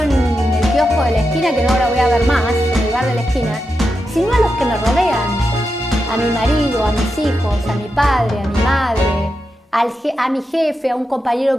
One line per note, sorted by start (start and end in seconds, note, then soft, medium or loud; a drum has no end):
0.10 0.29 D#2 loud
0.10 0.28 C#4 medium
0.10 0.26 F#4 medium
0.10 3.91 F#4 medium
0.10 0.25 A#4 medium
0.10 3.91 F#5 loud
0.10 0.38 G#5 loud
0.10 kick loud
0.10 closed hi-hat medium
0.25 muted clean electric guitar stroke medium
0.25 closed hi-hat soft
0.37 0.56 D#2 loud
0.37 0.52 C#4 medium
0.37 0.52 F#4 medium
0.37 0.52 A#4 medium
0.37 0.65 F#5 loud
0.37 closed hi-hat medium
0.52 0.62 C#4 medium
0.52 0.63 F#4 medium
0.52 0.63 C#5 medium
0.52 closed hi-hat medium
0.63 0.91 F5 loud
0.63 muted clean electric guitar stroke soft
0.63 kick loud
0.63 snare loud
0.63 clap medium
0.78 muted clean electric guitar stroke soft
0.78 closed hi-hat medium
0.89 1.09 D#2 medium
0.89 1.07 C#4 medium
0.89 1.03 F#4 medium
0.89 1.03 A#4 loud
0.89 1.44 D#5 loud
0.89 closed hi-hat medium
1.04 muted clean electric guitar stroke soft
1.04 closed hi-hat soft
1.15 1.35 D#3 loud
1.15 muted clean electric guitar stroke soft
1.15 kick loud
1.15 closed hi-hat medium
1.31 1.41 C#4 medium
1.31 1.41 F#4 medium
1.31 1.43 C#5 medium
1.31 closed hi-hat soft
1.42 1.97 C#5 loud
1.42 muted clean electric guitar stroke soft
1.42 closed hi-hat medium
1.57 1.65 D#2 medium
1.57 muted clean electric guitar stroke medium
1.57 closed hi-hat soft
1.69 1.87 C#4 medium
1.69 1.84 F#4 medium
1.69 1.83 A#4 medium
1.69 kick loud
1.69 snare loud
1.69 clap loud
1.84 muted clean electric guitar stroke soft
1.84 closed hi-hat soft
1.95 2.14 D2 loud
1.95 2.71 A#4 medium
1.95 muted clean electric guitar stroke soft
1.95 snare soft
1.95 open hi-hat medium
2.10 2.22 C#4 medium
2.10 2.22 F#4 medium
2.10 2.22 C#5 medium
2.10 closed hi-hat medium
2.22 2.41 D#2 loud
2.22 2.40 C#4 medium
2.22 2.37 F#4 medium
2.22 2.36 A#4 medium
2.22 kick loud
2.22 closed hi-hat medium
2.36 muted clean electric guitar stroke medium
2.36 closed hi-hat medium
2.48 2.67 D#2 loud
2.48 2.63 C#4 medium
2.48 2.63 F#4 medium
2.48 2.64 A#4 medium
2.48 closed hi-hat medium
2.64 2.74 C#4 medium
2.64 2.74 F#4 medium
2.64 2.75 C#5 medium
2.64 closed hi-hat medium
2.74 muted clean electric guitar stroke soft
2.74 kick loud
2.74 snare loud
2.74 clap medium
2.75 clap loud
2.90 muted clean electric guitar stroke soft
2.90 closed hi-hat medium
3.01 3.20 A#2 medium
3.01 3.18 C#4 medium
3.01 3.17 F#4 medium
3.01 3.16 A#4 medium
3.01 closed hi-hat medium
3.17 muted clean electric guitar stroke soft
3.17 closed hi-hat soft
3.28 muted fingered electric bass stroke soft
3.28 muted clean electric guitar stroke soft
3.28 kick loud
3.28 closed hi-hat medium
3.42 3.50 D#3 loud
3.42 3.52 C#4 medium
3.42 3.52 F#4 medium
3.42 3.53 C#5 medium
3.42 closed hi-hat medium
3.53 muted clean electric guitar stroke soft
3.53 closed hi-hat medium
3.68 3.77 D#2 medium
3.68 muted clean electric guitar stroke soft
3.68 closed hi-hat soft
3.79 3.99 F#2 medium
3.79 3.97 C#4 medium
3.79 3.93 F#4 medium
3.79 3.92 A#4 loud
3.79 kick loud
3.79 snare loud
3.79 clap medium
3.79 clap loud
3.94 4.06 A#3 medium
3.94 4.06 A#4 medium
3.94 muted clean electric guitar stroke medium
3.94 closed hi-hat soft
4.06 4.33 A1 medium
4.06 4.15 B3 medium
4.06 4.16 B4 medium
4.06 muted clean electric guitar stroke soft
4.06 snare soft
4.06 open hi-hat medium
4.16 4.25 C#4 medium
4.16 4.25 C#5 medium
4.16 4.31 C#5 medium
4.20 4.31 C#4 soft
4.20 4.33 D#4 medium
4.20 4.31 F#4 medium
4.20 4.33 D#5 medium
4.20 closed hi-hat soft
4.31 4.52 A#1 medium
4.31 4.50 D#4 medium
4.31 8.26 F4 medium
4.31 4.45 G#4 medium
4.31 4.44 A#4 loud
4.31 8.26 F5 loud
4.31 4.61 A#5 loud
4.31 kick loud
4.31 closed hi-hat medium
4.46 muted clean electric guitar stroke soft
4.46 closed hi-hat soft
4.58 4.78 A#1 loud
4.58 4.72 D#4 medium
4.58 4.72 G#4 medium
4.58 4.72 A#4 medium
4.58 4.87 G#5 medium
4.58 closed hi-hat medium
4.72 4.84 D#4 medium
4.72 4.84 G#4 medium
4.72 4.85 C#5 medium
4.72 closed hi-hat medium
4.85 5.41 A#5 loud
4.85 muted clean electric guitar stroke soft
4.85 kick loud
4.85 snare loud
4.85 clap loud
5.00 muted clean electric guitar stroke soft
5.00 closed hi-hat medium
5.11 5.32 A#1 medium
5.11 5.29 D#4 medium
5.11 5.26 G#4 medium
5.11 5.25 A#4 medium
5.11 closed hi-hat medium
5.26 muted clean electric guitar stroke soft
5.26 closed hi-hat soft
5.36 5.58 A#2 loud
5.36 8.00 G#5 medium
5.36 muted clean electric guitar stroke soft
5.36 kick loud
5.41 closed hi-hat medium
5.52 5.62 D#4 medium
5.52 5.63 G#4 medium
5.52 5.64 C#5 medium
5.52 closed hi-hat medium
5.63 muted clean electric guitar stroke soft
5.63 closed hi-hat medium
5.79 5.88 A#1 medium
5.79 muted clean electric guitar stroke soft
5.79 closed hi-hat soft
5.92 muted clean electric guitar stroke soft
5.92 kick loud
5.92 snare loud
5.92 clap medium
5.92 clap loud
6.06 6.17 D#4 medium
6.06 6.17 G#4 medium
6.06 6.18 A#4 medium
6.06 closed hi-hat soft
6.18 6.37 A1 loud
6.18 6.36 D#4 medium
6.18 6.32 G#4 loud
6.18 6.32 A#4 loud
6.18 open hi-hat medium
6.33 muted clean electric guitar stroke soft
6.33 closed hi-hat soft
6.45 6.64 A#1 loud
6.45 6.63 D#4 medium
6.45 6.60 G#4 medium
6.45 6.59 A#4 medium
6.45 kick loud
6.45 closed hi-hat medium
6.59 muted clean electric guitar stroke medium
6.59 closed hi-hat soft
6.71 6.90 A#1 loud
6.71 6.86 D#4 medium
6.71 6.86 G#4 medium
6.71 6.86 A#4 medium
6.71 closed hi-hat medium
6.86 6.97 D#4 medium
6.86 6.98 G#4 medium
6.86 6.98 C#5 medium
6.86 kick loud
6.86 closed hi-hat medium
6.97 muted clean electric guitar stroke soft
6.97 kick loud
6.97 snare loud
6.97 clap medium
7.12 muted clean electric guitar stroke medium
7.12 closed hi-hat medium
7.24 7.43 F2 medium
7.24 7.42 D#4 loud
7.24 7.38 G#4 loud
7.24 7.37 A#4 loud
7.24 closed hi-hat medium
7.39 muted clean electric guitar stroke medium
7.39 closed hi-hat soft
7.49 muted clean electric guitar stroke soft
7.49 muted fingered electric bass stroke soft
7.49 kick loud
7.49 snare medium
7.64 7.74 A#2 loud
7.64 7.75 D#4 medium
7.64 7.76 G#4 medium
7.64 7.77 C#5 medium
7.64 snare medium
7.76 muted clean electric guitar stroke soft
7.90 8.00 A#1 medium
7.90 muted clean electric guitar stroke soft
8.02 8.21 D#4 medium
8.02 8.17 G#4 medium
8.02 8.17 A#4 medium
8.02 kick loud
8.02 clap loud
8.18 8.27 A#2 loud
8.18 muted clean electric guitar stroke soft
8.28 muted clean electric guitar stroke soft
8.28 floor tom loud
8.43 8.53 D2 medium
8.43 8.54 D#4 soft
8.43 8.55 G#4 medium
8.43 8.55 C#5 medium
8.43 floor tom medium
8.55 8.72 D#2 medium
8.55 8.72 A#3 medium
8.55 8.73 C#4 medium
8.55 8.73 F#4 medium
8.55 8.72 F#4 medium
8.55 8.73 A#4 medium
8.55 8.73 C#5 loud
8.55 8.73 A#5 medium
8.55 kick loud
8.55 snare medium
8.55 clap medium
8.96 9.22 D#2 medium
8.96 9.22 A#3 medium
8.96 9.12 C#4 medium
8.96 9.22 F#4 medium
8.96 9.12 F#4 medium
8.96 9.12 A#4 medium
8.96 9.22 C#5 medium
8.96 9.23 A#5 medium
8.96 kick loud
8.96 clap medium
8.96 crash medium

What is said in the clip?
en el kiosco de la esquina, que no la voy a ver más, en el bar de la esquina, sino a los que me rodean, a mi marido, a mis hijos, a mi padre, a mi madre, a mi jefe, a un compañero